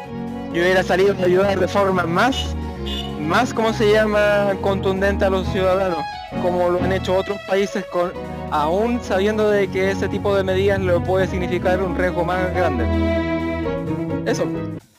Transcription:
0.06 double bass section F#1, cello section F#2, viola section A#3 C#4, violin section C#4 F#4 A#4
0.30 violin section B4
0.52 double bass section C#2, cello section C#2, viola section F#3, violin section A#3 A#4 C#5
0.75 violin section A#4
0.87 violin section B4
0.97 double bass section F1, cello section F2, viola section G#3 C#4, violin section G#4 C#5
1.18 violin section F5
1.30 violin section D#5
1.41 double bass section F#1, timpani F#2, cello section F#2, violin section A#3 F#4 C#5, viola section A#3 C#4
1.87 double bass section F1, cello section F2, violin section D#4
2.11 violin section C#4
2.32 double bass section D#2, cello section D#2, viola section F#3, violin section F#4 A#4
2.54 violin section A#4
2.67 violin section F#4
2.77 double bass section C#2, cello section C#2, viola section G#3 C#4, violin section F4
3.00 violin section F#4
3.21 double bass section F1, cello section F2, violin section F4 G#4
3.46 violin section F4
3.57 violin section F#4
3.66 double bass section C2, cello section C2, viola section G#3 D#4, violin section D#4 G#4
3.89 violin section C5
4.02 violin section A#4
4.11 double bass section C#2, cello section C#2, viola section F3, violin section C#4 G#4 A#4
4.33 viola section F#3
4.56 double bass section F1, cello section F2, viola section G#3, violin section B3
4.77 violin section B3
4.98 double bass section D#2, cello section D#2, viola section A#3 D#4, violin section C#4 G#4
5.43 double bass section E1, cello section E2, viola section E3 G#3, violin section G#3 G#4 E5
5.90 violin section G#5
6.13 violin section F#5
6.23 violin section E5
6.31 double bass section F#1, cello section F#2, viola section F#3 A#3, violin section C#4 F#4 D#5
6.56 violin section C#5
6.78 double bass section E1, cello section E2, viola section F#3 A#3, violin section C#4 F#4 E5
7.68 violin section C#5
7.91 violin section E5
8.04 violin section C#5
8.12 double bass section D#2, cello section D#2, viola section F#3 B3, violin section D#4 F#4 B4
8.37 violin section C#5
8.57 viola section F#3 B3, violin section D#4 F#4 D#5
8.81 violin section B4
8.93 violin section C#5
9.04 double bass section E1, cello section E2, viola section G#3 C#4, violin section C#4 E4 B4
9.27 violin section A#4
9.41 violin section G#4
9.51 double bass section F#1, timpani F#2, cello section F#2, viola section F#3 C#4, violin section C#4 A#4
9.68 timpani F#2
9.75 timpani F#2
9.83 timpani F#2
9.91 timpani F#2
9.99 timpani F#2
10.07 timpani F#2
10.14 timpani F#2
10.22 timpani F#2
10.31 timpani F#2
10.39 timpani F#2
10.47 timpani F#2
10.54 timpani F#2
10.61 timpani F#2
10.69 timpani F#2
10.77 timpani F#2
10.85 timpani F#2
10.94 double bass section B1, french horn section D#3, viola section B3, violin section B3, cello section B3
11.17 double bass section C#2, viola section C#4, cello section C#4, violin section C#4
11.28 double bass section D#2, viola section D#4, violin section D#4, cello section D#4
11.39 double bass section B1, french horn section G#3, violin section B3, viola section B3, cello section B3
11.62 double bass section E2, viola section E4, violin section E4, cello section E4
11.73 double bass section D#2, viola section D#4, violin section D#4, cello section D#4
11.84 double bass section C#2, french horn section F#3, violin section C#4, viola section C#4, cello section C#4
12.08 double bass section D#2, violin section D#4, viola section D#4, cello section D#4
12.30 double bass section E2, french horn section B3, violin section E4, viola section E4, cello section E4
12.53 double bass section F#2, violin section F#4, viola section F#4, cello section F#4
12.75 double bass section E2, french horn section G#3, violin section E4, viola section E4, cello section E4
13.20 french horn section E3
13.64 double bass section F#1, cello section C#4, violin section A#4 C#5, viola section A#4
13.86 double bass section F#1, cello section D#4, violin section A#4 C#5, viola section A#4
13.99 cello section E4
14.09 double bass section F#1, cello section C#4, violin section A#4 C#5, viola section A#4
14.31 double bass section F#1, cello section F#4, violin section A#4 C#5, viola section A#4
14.43 cello section E4
14.54 double bass section G#1, cello section D#4, viola section G#4, violin section B4 E5

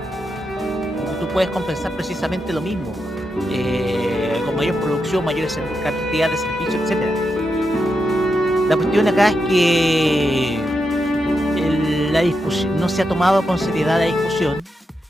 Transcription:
Already playing: grand piano C2 G5, viola G4
0.19 grand piano G3
0.57 grand piano A3 D#4 D#5
0.97 grand piano D2 D5, viola B4
1.08 grand piano E5
1.13 grand piano D5
1.40 grand piano G3
1.79 grand piano B3 D4
2.19 grand piano D2
2.58 grand piano F#3
2.96 grand piano A3 D4, viola F#4
3.35 grand piano G2 G3 B3 D4, viola G4
3.94 viola B4
4.13 viola A4
4.33 viola B4
4.50 grand piano C2 E3 A3 E4, viola A4
5.07 viola G4
5.22 viola A4
5.43 viola C5
5.59 grand piano D2, viola B4
6.66 grand piano F#3 A3 D4, viola A4
7.36 viola E4
7.74 grand piano C2 A3 D4, viola F#4
8.83 grand piano B1 G3 B3 D4, viola G4
10.05 grand piano D2 G3 B3 D4, viola D4
11.25 grand piano D2 F#3 A3 D4
12.06 viola F#4
12.44 grand piano G2 G3 B3 D4, viola G4
13.60 grand piano C2 E3 A3 E4, viola A4

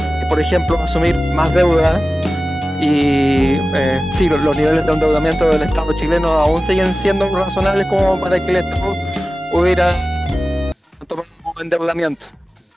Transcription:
Already playing: analog synth bass D#2, tine electric piano D#3 C#4 D#4 F#4 G#4 C#5, lead electric guitar F#5
0.31 closed hi-hat
0.68 analog synth bass B1, lead electric guitar F5, kick, closed hi-hat
1.04 analog synth bass C#2, tine electric piano C#3 C#4 D#4, kick, closed hi-hat
1.09 tine electric piano F#4 B4
1.46 closed hi-hat
1.84 analog synth bass F2, lead electric guitar D#5, kick, closed hi-hat
2.23 lead electric guitar F#5, snare, closed hi-hat
2.62 analog synth bass F#2, closed hi-hat
3.00 analog synth bass F1, lead electric guitar F#5, closed hi-hat
3.35 analog synth bass F#1, tine electric piano F3 F#3 C#4, kick, closed hi-hat
3.39 tine electric piano G#4 A#4, lead electric guitar G#5
3.75 closed hi-hat
4.14 analog synth bass F#1, kick, closed hi-hat
4.53 analog synth bass G#1, lead electric guitar F5, closed hi-hat
4.92 closed hi-hat
5.32 analog synth bass F#1, lead electric guitar F#5, closed hi-hat
5.52 snare
5.66 analog synth bass G#1, tine electric piano G#3 D#4 F#4, kick, closed hi-hat
5.71 tine electric piano A#4 B4, lead electric guitar A#5
6.45 analog synth bass B1, lead electric guitar G#5, kick, closed hi-hat
6.83 snare, closed hi-hat
7.60 analog synth bass C#2, lead electric guitar F#5, kick, closed hi-hat
7.97 analog synth bass D#2, tine electric piano D#3 C#4 D#4 F#4, kick, closed hi-hat
8.02 tine electric piano G#4 C#5, lead electric guitar F5
8.76 analog synth bass F2, kick, closed hi-hat
9.14 analog synth bass D#2, lead electric guitar F5, snare, closed hi-hat
9.54 analog synth bass D#2
9.91 lead electric guitar F#5, kick, closed hi-hat
10.26 tine electric piano C#3 C#4, lead electric guitar F5, kick, closed hi-hat
10.30 analog synth bass C#2, tine electric piano D#4 F#4 B4, lead electric guitar D#5

